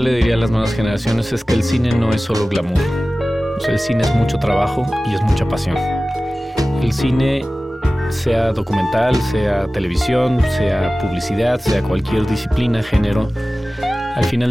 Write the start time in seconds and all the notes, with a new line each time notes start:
Already playing: F2 A#3 C#4 G#4 C5
0.21 A#1 A#3 C#4 G#4 C5, kick, high tom
0.63 C#4 G#4 C5, snare
1.05 C#4 G#4 C5, snare
1.49 F2 C#4 G#4 C5, snare
1.53 C#4
1.71 snare
1.91 A#3 C#4 G#4 C5, mid tom
1.95 C5
2.12 floor tom
2.32 C#4 G#4 C5, snare
2.55 floor tom
2.75 F#1 F#3 C#4 E4 G#4 A#4, kick, closed hi-hat, splash
2.79 A#4
3.18 E4 G#4 A#4 C#5
3.59 E4 G#4 A#4, closed hi-hat
3.64 D#5
4.02 C#2 E4 F#4 G#4 A#4, snare, closed hi-hat
4.06 C#4 F5
4.44 E4 G#4 A#4
4.50 F#5
4.87 E4 G#4 A#4, closed hi-hat
4.92 G#5
5.28 F#1 F#3 C#4 E4 G#4 A#4, kick, snare, closed hi-hat
5.71 E4 G#4 A#4
5.76 C#4 F#5
6.14 E4 G#4 A#4, closed hi-hat
6.55 C#2 E4 G#4 A#4, snare, closed hi-hat
6.60 C#4
6.98 F#3 C#4 E4 G#4 A#4
7.41 E4 G#4 A#4, closed hi-hat
7.82 F1 F3 D#4 F#4 A4, kick, closed hi-hat
7.86 A4
8.26 D#4 F#4 A4
8.69 D#4 F#4 A4, closed hi-hat
8.73 A5
9.11 C2 D#4 F#4 A4, snare, closed hi-hat
9.51 D#4 F#4 A4
9.95 D#4 F#4 A4, kick, closed hi-hat
10.01 F5
10.37 F1 F3 D#4 F#4 A4, kick, closed hi-hat
10.42 A4 D#5
10.79 D#4 F#4 A4
10.84 D#4 F5
11.22 D#4 F#4 A4, closed hi-hat
11.65 C2 D#4 F#4 A4, snare, closed hi-hat
12.07 F3 D#4 F#4 A4 A5
12.12 A4
12.29 F5
12.51 D#4 F#4 A4 D#5, kick, closed hi-hat
12.93 A#1 A#3 C#4 G#4 C5, kick, closed hi-hat
13.36 C#4 G#4 C5
13.78 C#4 G#4 C5, closed hi-hat
13.83 G#5
14.21 F2 C#4 G#4 C5, snare, closed hi-hat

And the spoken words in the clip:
le diría a las nuevas generaciones es que el cine no es solo glamour. O sea, el cine es mucho trabajo y es mucha pasión. El cine, sea documental, sea televisión, sea publicidad, sea cualquier disciplina, género, al final